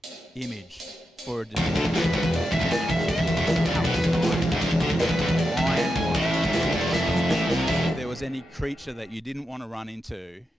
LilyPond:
<<
  \new Staff \with { instrumentName = "Lead electric guitar" } { \time 4/4 \tempo 4 = 157 r1 | r4 b'8 b'8 d''8 e''8 gis''8 e''8 | e''4. d''8 b'4. r8 | r4 b'8 b'8 d''8 e''8 gis''8 gis''8 |
e''4. d''8 e''4. r8 | e''8 r2. r8 | }
  \new Staff \with { instrumentName = "Distorted electric guitar" } { \clef bass \time 4/4 r1 | e,16 e,16 d16 e,16 e,16 e,16 gis,16 e,8 r16 e,16 f,16 r8 e,8 | r16 e,16 e,16 e,16 e,16 e,16 f,16 e,16 b,16 e,16 e,16 e,16 e,16 e,16 e,16 e,16 | e,16 e,16 d16 e,16 e,16 e,16 gis,16 e,8 r16 e,16 f,16 r8 e,8 |
a,8. gis,16 e,16 d16 e,8 f,4 a,8 c8 | <e, b, e>8 r2. r8 | }
  \new Staff \with { instrumentName = "Fingered electric bass" } { \clef bass \time 4/4 r1 | e,,16 e,,16 d,16 e,,16 e,,16 e,,16 gis,,16 e,,8 r16 e,,16 f,,16 r8 e,,8 | r16 e,,16 e,,16 e,,16 e,,16 e,,16 f,,16 e,,16 b,,16 e,,16 e,,16 e,,16 e,,16 e,,16 e,,16 e,,16 | e,,16 e,,16 d,16 e,,16 e,,16 e,,16 gis,,16 e,,8 r16 e,,16 f,,16 r8 e,,8 |
a,,8. gis,,16 e,,16 d,16 e,,8 f,,4 a,,8 c,8 | e,,8 r2. r8 | }
  \new DrumStaff \with { instrumentName = "Drums" } \drummode { \time 4/4 hh4 hh4 hh4 hh4 | <bd cymr>16 bd16 <bd cymr>16 bd16 <cymr sn>16 bd16 <bd cymr>16 bd16 cymr8 <bd cymr>16 bd16 <cymr sn>8 <bd cymr>8 | <bd cymr>16 bd16 <bd cymr>16 bd16 <cymr sn>16 bd16 <bd cymr>16 bd16 <bd cymr>16 bd16 <bd cymr>16 bd16 <cymr sn>16 bd16 <bd cymr>16 bd16 | <bd cymr>16 bd16 <bd cymr>16 bd16 <cymr sn>16 bd16 <bd cymr>16 bd16 cymr8 <bd cymr>16 bd16 <cymr sn>8 <bd cymr>8 |
<bd cymr>8 cymr16 bd16 <cymr sn>16 bd16 <bd cymr>8 sn4 sn8 sn8 | <cymc bd>4 r4 r4 r4 | }
>>